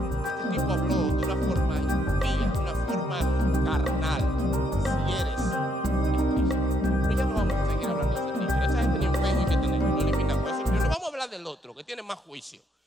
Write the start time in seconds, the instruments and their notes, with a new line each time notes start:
Already playing: synth stab G3 C4 D#4 F4, santur G3 C4 G4 A#4, synth texture D#5
0.11 analog synth bass A#1, tabla tin, cabasa
0.24 santur G4, cabasa
0.44 mid tom
0.56 analog synth bass C2, synth stab G3 C4 D#4, santur C4, cabasa
0.78 cabasa
0.88 synth stab G3 C4 D#4, santur G3, mid tom, cabasa
1.09 analog synth bass C2, kick, cabasa
1.22 santur A#4, cross-stick, cabasa
1.42 mid tom, tabla na, tabla tin, cabasa
1.54 analog synth bass C2, synth stab G3 C4, santur C4, kick, cabasa
1.58 synth stab D#4
1.74 tabla tin, tabla ge, cabasa
1.88 santur G4, mid tom, cabasa
2.07 analog synth bass G1, tabla na, tabla tin, tabla ge, cabasa
2.21 santur C4, cross-stick, cabasa
2.40 mid tom
2.55 santur G3, kick, cabasa
2.74 analog synth bass A#1, tabla tin, cabasa
2.88 santur A#4, mid tom, cabasa
3.19 analog synth bass C2, synth stab G3 C4 D#4, santur C4, cabasa
3.40 mid tom, cabasa
3.52 synth stab G3 C4 D#4, santur G4, cabasa
3.73 analog synth bass C2, kick, cabasa
3.86 santur C4, cross-stick, mid tom, tabla na, cabasa
4.06 cabasa
4.17 analog synth bass C2, synth stab G3 C4, santur G3, kick, cabasa
4.21 synth stab D#4
4.38 mid tom, tabla tin, cabasa
4.53 santur A#4, tabla na, cabasa
4.72 analog synth bass G1, tabla na, tabla tin, tabla ge, cabasa
4.85 santur C4, cross-stick, mid tom, cabasa
5.19 santur G4, kick, cabasa
5.38 analog synth bass A#1, mid tom, tabla tin, cabasa
5.51 santur C4, cabasa
5.84 analog synth bass C2, synth stab G3 C4 D#4, santur G3, mid tom, cabasa
6.04 cabasa
6.17 synth stab G3 C4 D#4, santur A#4, cabasa
6.36 analog synth bass C2, kick, mid tom, cabasa
6.51 santur C4, cross-stick, cabasa
6.70 tabla na, tabla tin, cabasa
6.81 analog synth bass C2, synth stab G3 C4 D#4, santur G4, mid tom, cabasa
7.04 tabla tin, tabla ge, cabasa
7.17 santur C4, cabasa
7.36 analog synth bass G1, mid tom, tabla na, tabla tin, tabla ge, cabasa
7.50 santur G3, cross-stick, cabasa
7.70 cabasa
7.82 santur A#4, mid tom, cabasa
8.02 analog synth bass A#1, tabla tin, cabasa
8.15 santur C4, cabasa
8.35 mid tom, cabasa
8.48 analog synth bass C2, santur G4, tabla na, cabasa
8.67 synth stab G3 C4 D#4, cabasa
8.81 synth stab G3 C4 F4, santur C4, mid tom, cabasa
9.00 analog synth bass C2, tabla na, cabasa
9.14 santur G3, cross-stick, tabla na, cabasa
9.33 mid tom, cabasa
9.46 analog synth bass C2, synth stab G3 C4, santur C4, synth texture F5, kick, cabasa
9.50 synth stab D#4
9.67 cabasa
9.80 santur G3, mid tom
10.00 analog synth bass G1, cabasa
10.13 santur A#4, cross-stick, cabasa
10.33 cabasa
10.46 santur C4
10.65 analog synth bass A#1, mid tom, cabasa
10.79 santur G4, cabasa